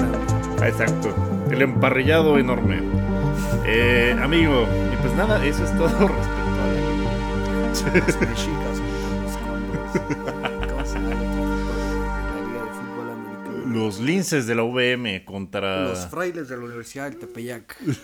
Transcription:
Already playing: sub bass A1, ambient pad E3 C4 A4
0.00 analog synth bass C4
0.14 cabasa, percussion blips
0.28 analog synth bass A2, cabasa
0.43 cabasa
0.58 analog synth bass A2, cabasa, percussion blips
0.73 cabasa
0.87 analog synth bass E3, cabasa, percussion blips
1.02 cabasa
1.17 sub bass G1, analog synth bass G2, ambient pad G3 D4 A#4, synth arpeggio sound G3
1.32 synth arpeggio sound G3
1.46 analog synth bass D3
1.61 synth arpeggio sound G3
1.76 analog synth bass A#2, synth arpeggio sound G3
2.05 analog synth bass G2, synth arpeggio sound G3
2.20 synth arpeggio sound G3
2.35 analog synth bass A#3
2.49 synth arpeggio sound G3
2.64 analog synth bass G2, synth arpeggio sound G3
2.93 analog synth bass G2, synth arpeggio sound G3
3.08 synth arpeggio sound G3
3.23 analog synth bass D3
3.38 synth arpeggio sound G3
3.52 analog synth bass A#2, synth arpeggio sound G3
3.82 analog synth bass G2, synth arpeggio sound G3
3.96 synth arpeggio sound G3
4.11 analog synth bass A#3
4.26 synth arpeggio sound G3
4.40 analog synth bass G2, synth arpeggio sound G3
4.70 analog synth bass G2, synth arpeggio sound G3
4.85 synth arpeggio sound G3
4.99 analog synth bass D3
5.14 synth arpeggio sound G3
5.29 analog synth bass A#2, synth arpeggio sound G3
5.58 analog synth bass G2, synth arpeggio sound G3
5.73 synth arpeggio sound G3
5.87 analog synth bass A#3
6.02 synth arpeggio sound G3
6.17 analog synth bass G2, synth arpeggio sound G3
6.46 analog synth bass G2, synth arpeggio sound G3
6.61 synth arpeggio sound G3
6.76 analog synth bass D3
6.91 synth arpeggio sound G3
7.05 analog synth bass A#2, synth arpeggio sound G3
7.34 analog synth bass G2, synth arpeggio sound G3
7.49 synth arpeggio sound G3
7.63 analog synth bass A#3
7.79 synth arpeggio sound G3
7.93 analog synth bass G2, synth arpeggio sound G3
8.22 analog synth bass G2, synth arpeggio sound G3
8.38 synth arpeggio sound G3
8.52 analog synth bass D3
8.67 synth arpeggio sound G3
8.81 analog synth bass A#2, synth arpeggio sound G3
9.11 analog synth bass G2, synth arpeggio sound G3
9.26 synth arpeggio sound G3
9.40 analog synth bass A#3
9.55 synth arpeggio sound G3
9.70 analog synth bass G2, synth arpeggio sound D4
9.85 synth arpeggio sound G3
9.99 analog synth bass G2, synth arpeggio sound G3
10.29 analog synth bass D3, synth arpeggio sound D4
10.43 synth arpeggio sound A#3
10.58 sub bass G1, analog synth bass G2, ambient pad G3 D4 A#4, synth arpeggio sound G3

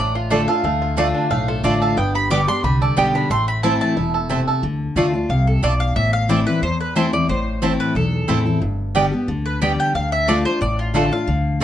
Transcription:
Already playing: upright bass A1, steel-string acoustic guitar A2, five-string banjo A3 D4
0.00 mandolin D5
0.15 five-string banjo F4, mandolin F4
0.30 steel-string acoustic guitar D3 A3 D4 F4, mandolin A3 F4 A4 D5 A5, five-string banjo A3
0.48 steel-string acoustic guitar D4 F4, five-string banjo A4, mandolin F5
0.64 upright bass D2, steel-string acoustic guitar D3, five-string banjo A3
0.82 five-string banjo F4
0.97 steel-string acoustic guitar D3 A3 D4 F4, mandolin A3 F4 D5 A5, five-string banjo A3
1.15 five-string banjo D4
1.30 upright bass B1, steel-string acoustic guitar A2, five-string banjo A3, mandolin F5
1.48 five-string banjo F4, mandolin A4
1.64 upright bass A1, steel-string acoustic guitar D3 A3 D4 F4, mandolin A3 F4 D5 A5, five-string banjo A3
1.82 five-string banjo A4, mandolin F5
1.97 upright bass G1, steel-string acoustic guitar G2, five-string banjo B3, mandolin G5
2.15 five-string banjo G4, mandolin B5
2.30 steel-string acoustic guitar D3 G3 B3 G4, mandolin B3 G4 D5 G5 D6, five-string banjo B3
2.48 steel-string acoustic guitar B3 G4, five-string banjo D4, mandolin C6
2.63 upright bass C2, steel-string acoustic guitar D3, five-string banjo G4, mandolin B5
2.82 five-string banjo A4, mandolin D5
2.97 upright bass B1, steel-string acoustic guitar D3 G3 B3 G4, mandolin B3 G4 D5 G5, five-string banjo B3
3.15 five-string banjo D4, mandolin B5
3.30 upright bass A1, steel-string acoustic guitar A2, five-string banjo A3, mandolin C6
3.48 mandolin B5
3.63 steel-string acoustic guitar E3 A3 C4 E4, mandolin C4 E4 C5 A5, five-string banjo E4
3.81 five-string banjo A3, mandolin A5
3.97 upright bass E1, steel-string acoustic guitar B2, five-string banjo E4
4.14 five-string banjo A4
4.29 steel-string acoustic guitar C3, five-string banjo A3, mandolin C4 E4 C5 A5
4.48 five-string banjo A4
4.63 upright bass D2, steel-string acoustic guitar D3
4.96 upright bass D2, steel-string acoustic guitar D3 A3 D4 F4, mandolin A3 F4 D5 A5
5.13 steel-string acoustic guitar D4 F4
5.29 upright bass C2, steel-string acoustic guitar C3, mandolin F5
5.47 mandolin A4
5.63 upright bass B1, steel-string acoustic guitar B2, mandolin A3 F4 D5 A5
5.80 mandolin F5
5.96 upright bass A1, steel-string acoustic guitar A2, mandolin E5
6.13 mandolin F5
6.29 steel-string acoustic guitar E3 A3 C4 E4, mandolin C4 E4 C5 D5 A5
6.46 steel-string acoustic guitar C4 E4, mandolin B4
6.62 upright bass E2, steel-string acoustic guitar E2, mandolin C5
6.80 mandolin B4
6.96 steel-string acoustic guitar E3 A3 C4 E4, mandolin C4 E4 C5 A5
7.13 steel-string acoustic guitar C4 E4, mandolin D5
7.29 upright bass A1, steel-string acoustic guitar A2, mandolin C5
7.62 steel-string acoustic guitar E3 A3 C4 E4, mandolin C4 E4 C5 A5
7.80 mandolin B4
7.95 upright bass B1, steel-string acoustic guitar E2, mandolin A4
8.28 upright bass A1, steel-string acoustic guitar E3 A3 C4 E4, mandolin C4 E4 C5 A5
8.45 steel-string acoustic guitar C4 E4
8.61 upright bass G1, steel-string acoustic guitar G2
8.95 steel-string acoustic guitar D3 G3 B3 G4, mandolin B3 G4 D5 G5
9.12 steel-string acoustic guitar B3 G4
9.28 upright bass D2, steel-string acoustic guitar D3
9.46 mandolin B4
9.61 steel-string acoustic guitar D3 G3 B3 G4, mandolin B3 G4 D5 G5
9.80 mandolin G5
9.95 upright bass D2, steel-string acoustic guitar D3, mandolin F5
10.12 mandolin E5
10.28 steel-string acoustic guitar D3 A3 D4 F4, mandolin A3 F4 D5 A5, five-string banjo A3 D4 F4
10.45 steel-string acoustic guitar D4 F4, mandolin C5
10.61 upright bass A1, steel-string acoustic guitar A2, mandolin D5
10.79 mandolin F4
10.94 steel-string acoustic guitar D3 A3 D4 F4, mandolin A3 F4 A4 D5 A5, five-string banjo A3 D4 F4
11.11 steel-string acoustic guitar D4 F4, mandolin F5
11.27 upright bass D2, steel-string acoustic guitar D3

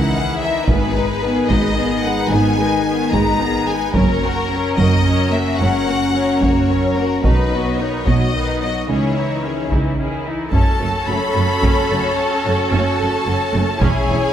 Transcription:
Already playing: double bass section C#2, cello section C#3, french horn section D#3 E3, viola section E3 E4, violin section D#4 E4 F#5
0.14 viola section D#3 C#4, violin section E4 G#4
0.39 viola section E3 E4, violin section E5
0.44 violin section D#4 E4
0.65 timpani G#2, cello section G#2, french horn section D#3 D#4, viola section D#3 B3, violin section B4, taiko
0.69 double bass section G#1, violin section B3 G#4
0.94 viola section G#3, violin section D#4 B4
1.23 viola section D#3 B3, violin section B3 G#4
1.48 double bass section G#1, cello section G#2, viola section G#3, violin section D#4 B4 D#5, taiko
1.77 viola section D#3 B3, violin section B3 G#4
2.02 viola section G#3, violin section D#4 B4 F#5
2.29 double bass section G#1, cello section G#2, viola section D#3 B3, violin section B3 G#4 G#5
2.58 viola section G#3, violin section D#4 B4
2.85 viola section D#3 B3, violin section B3 G#4
3.12 double bass section G#1, cello section G#2, viola section G#3, violin section D#4 B4 A#5, taiko
3.39 viola section D#3 B3, violin section B3 G#4
3.66 viola section G#3, violin section G#5
3.70 violin section D#4 B4
3.94 double bass section F#1, cello section F#2, viola section F#3 C#4, french horn section F#3 C#4, violin section A#4 C#5, taiko
4.23 viola section A#3, violin section F#4 A#4
4.51 viola section F#3 C#4, violin section A#4 C#5
4.76 double bass section F#1, cello section F#2, viola section A#3, violin section F#4 D#5, taiko
4.80 violin section A#4
5.04 viola section F#3 C#4, violin section A#4 C#5
5.31 viola section A#3, violin section F#4 A#4 E5
5.59 double bass section F#1, cello section F#2, viola section F#3 C#4, violin section A#4 C#5 F#5
5.87 viola section A#3, violin section F#4 A#4
6.14 viola section F#3 C#4, violin section A#4 C#5
6.41 double bass section F#1, cello section F#2, viola section A#3, violin section F#4 A#4 C#5, taiko
6.71 viola section F#3 C#4, violin section A#4 C#5
6.95 viola section A#3, violin section F#4 A#4
7.23 double bass section B1, cello section B2, viola section D#3 D#4, french horn section D#4, violin section D#4 B4, taiko
7.52 viola section F#3 B3, violin section F#4 D#5
7.78 viola section D#3 D#4, violin section D#4 B4 C#5
8.06 double bass section B1, cello section B2, viola section F#3 B3, violin section F#4 D#5, taiko
8.35 viola section D#3 D#4, violin section D#4 B4
8.62 viola section F#3 B3, violin section F#4 D#5
8.88 double bass section C#2, cello section C#3, viola section D#3 C#4, french horn section E3, violin section E4 G#4 C#5
9.16 viola section E3 E4, violin section D#4 E4
9.43 viola section D#3 C#4, violin section E4 G#4
9.70 double bass section C#2, cello section C#3, viola section E3 E4, violin section D#4 E4, taiko
9.98 viola section D#3 C#4, violin section E4 G#4
10.25 viola section E3 E4, violin section D#4 E4
10.52 double bass section F#1, cello section F#2, string section C#4 F#4 A4 C#5, viola section C#4 A4, violin section A4 A5, taiko
10.79 double bass section F#1, cello section F#2, viola section A3
11.07 double bass section F#1, cello section F#2, viola section F#3, french horn section A3 C#4, violin section B5
11.35 double bass section F#1, cello section F#2, viola section A3
11.62 double bass section F#1, cello section F#2, viola section C#4, taiko
11.89 double bass section F#1, cello section F#2, french horn section A3 C#4, viola section A3
12.17 violin section A5
12.45 double bass section F#1, cello section F#2, viola section A3
12.72 double bass section F#1, cello section F#2, french horn section A3 C#4, viola section C#4, violin section A5
12.98 double bass section F#1, cello section F#2, viola section A3
13.26 double bass section F#1, cello section F#2, viola section F#3
13.53 double bass section F#1, cello section F#2, viola section A3, french horn section A3 C#4
13.78 double bass section E1, cello section E2, viola section C#4 E4, string section C#4 E4 G#4 C#5, violin section G#4 C#5 G#5, taiko
14.07 double bass section E1, cello section E2, viola section G#3

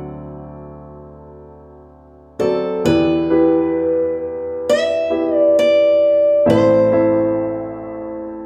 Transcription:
Already playing: upright piano D2 D3 F#3 C4 A4 D5, steel-string acoustic guitar F#5
2.39 upright piano F#3 C4 A4 D5, steel-string acoustic guitar A4
2.84 upright piano E2 E3 B3 E4 G4 D5, steel-string acoustic guitar B4
3.30 upright piano B3 E4 G4 B4
4.69 steel-string acoustic guitar E5
5.10 upright piano B3 E4 G4 E5
5.34 steel-string acoustic guitar D5
5.59 steel-string acoustic guitar D5
6.46 upright piano A1 A2 C4 E4 A4 E5
6.50 steel-string acoustic guitar C5
6.91 upright piano C4 E4 A4 E5

